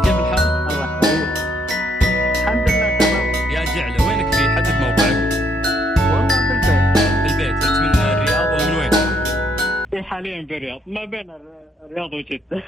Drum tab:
HH |xxxxxx|xxxxxx|xxxxxx|xxxxxx|
SD |---o--|---o--|---o--|---o--|
BD |o-----|o-o---|o-----|o-----|

HH |xxxxxx|
SD |---o--|
BD |o-----|